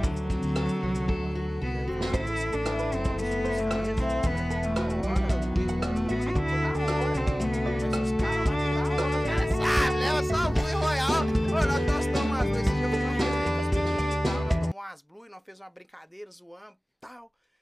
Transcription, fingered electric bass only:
\new Staff \with { instrumentName = "Fingered electric bass" } { \clef bass \time 4/4 \key d \mixolydian \tempo 4 = 114 d,8. d,8 r16 c,8 d,4 c,8 e,,8 | a,,8. a,,8. fis,,2 b,,8 | e,,4. b,,4 e,,4 a,,8 | d,8. d,8. c,2 a,,8 |
d,4. a,,4 d,4 a,,8 | d,4. e,4 d,4 a,,8 | d,4. e,4 d,4 e,8 | }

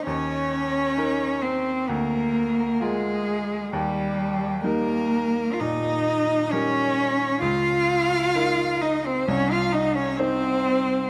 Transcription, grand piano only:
\new Staff \with { instrumentName = "Grand piano" } { \time 4/4 \key ees \mixolydian \tempo 4 = 65 ees,4 <ees' bes'>4 d,4 <f' bes'>4 | ees,4 <g ees' bes'>4 bes,4 <g ees' bes'>4 | des,4 <ees' bes'>4 c,4 <ees' c''>4 | }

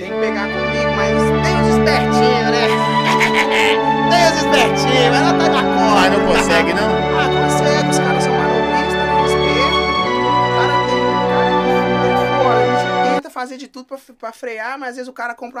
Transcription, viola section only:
\new Staff \with { instrumentName = "Viola section" } { \time 4/4 \key d \major \tempo 4 = 73 << { d'1 | cis'1 | d'1 | d'1 | } \\ { a1~ | a4 g2. | fis1 | fis1 | } >> }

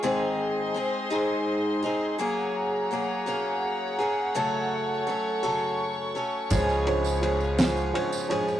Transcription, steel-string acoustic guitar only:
\new Staff \with { instrumentName = "Steel-string acoustic guitar" } { \time 6/8 \key ges \lydian \tempo 4. = 56 <aes, ees aes c' ees' aes'>4 <aes c' ees' aes'>8 <aes, ees aes c' ees' aes'>4 <aes c' ees' aes'>8 | <ges bes des' aes'>4 <ges bes des' aes'>8 <ges bes des' aes'>4 <bes des' aes'>8 | <ges, des ges a des' a'>4 <ges a des' a'>8 <ges, des ges a des' a'>4 <ges a des' a'>8 | <des f aes des' aes'>4 <f aes des' aes'>8 <des f aes des' aes'>4 <aes des' aes'>8 | }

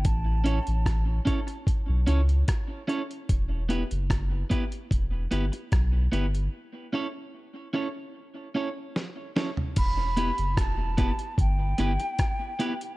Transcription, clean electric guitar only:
\new Staff \with { instrumentName = "Clean electric guitar" } { \time 4/4 \key e \dorian \tempo 4 = 74 r8 <cis' e' a' cis''>8 r8 <cis' e' a' cis''>8 r8 <cis' e' a' cis''>8 r8 <cis' e' a' cis''>8 | r8 <b e' g' b'>8 r8 <b e' g' b'>8 r8 <b e' g' b'>8 r8 <b e' g' b'>8 | r8 <cis' e' a' cis''>8 r8 <cis' e' a' cis''>8 r8 <cis' e' a' cis''>8 r8 <cis' e' a' cis''>8 | r8 <b e' g' b'>8 r8 <b e' g' b'>8 r8 <b e' g' b'>8 r8 <b e' g' b'>8 | }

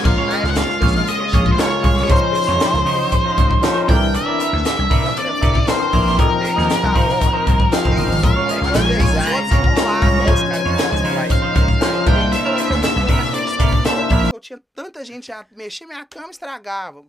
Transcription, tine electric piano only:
\new Staff \with { instrumentName = "Tine electric piano" } { \time 4/4 \key bes \minor \tempo 4 = 117 <aes des' f' bes'>4. r4. <aes des' f' bes'>8. r16 | <f des' ees' c''>4. r4. <f des' ees' c''>8 <e c' d' a' bes'>8~ | <e c' d' a' bes'>4 r2 <e c' d' bes'>8. r16 | <f c' ees' a' bes'>4. r4. <f c' ees' aes'>8. r16 |
<aes des' f' bes'>4. r4. <aes des' f' bes'>8. r16 | <f des' ees' c''>4. r4. <f des' ees' c''>8 <bes d' e' ces'' c''>8~ | <bes d' e' ces'' c''>4 r2 <bes d' ees' e' c''>8. r16 | }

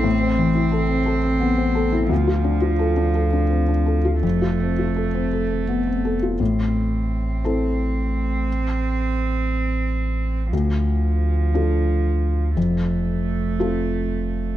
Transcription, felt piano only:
\new Staff \with { instrumentName = "Felt piano" } { \time 6/8 \key a \minor \tempo 4. = 58 <a, e'>16 c'16 e16 e'16 a'16 c'16 a'16 c'16 b16 c'16 a'16 e'16 | d,16 f'16 d'16 f'16 a'16 d'16 a'16 d'16 c'16 d'16 a'16 f'16 | f,16 f'16 c'16 f'16 a'16 c'16 a'16 c'16 b16 c'16 a'16 f'16 | a,4. <c' e' a'>4.~ |
<c' e' a'>2. | d,4. <d' f' a'>4. | f,4. <c' f' a'>4. | }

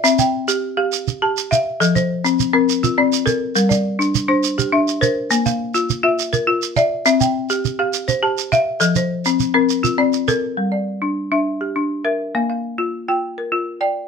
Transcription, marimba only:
\new Staff \with { instrumentName = "Marimba" } { \time 12/8 \key g \dorian \tempo 4. = 137 << { e''8 g''4. r8 f''4. a''4 f''4 | a'8 c''4. r8 bes'4 f'8 d''4 bes'4 | bes'8 d''4. r8 c''4 g'8 e''4 c''4~ | c''8 f''4. r8 e''4 bes'4. e''4 |
e''8 g''4. r8 f''4 c''8 a''4 f''4 | a'8 c''4. r8 bes'4 f'8 d''4 bes'4~ | bes'8 d''4. r8 e''4 g'4. e''4 | f''8 f''4. r8 g''4 bes'4. g''4 | } \\ { c'4 r8 g'4 g'4 r8 g'4 e''4 | f4 r8 c'4 c'4 r8 c'4 a'4 | g4 r8 d'4 d'4 r8 d'4 bes'4 | bes4 r8 f'4 f'4 r8 f'4 d''4 |
c'4 r8 g'4 g'4 r8 g'4 e''4 | f4 r8 c'4 c'4 r8 c'4 a'4 | g4 r8 d'4 d'4 r8 d'4 bes'4 | bes4 r8 f'4 f'4 r8 f'4 d''4 | } >> }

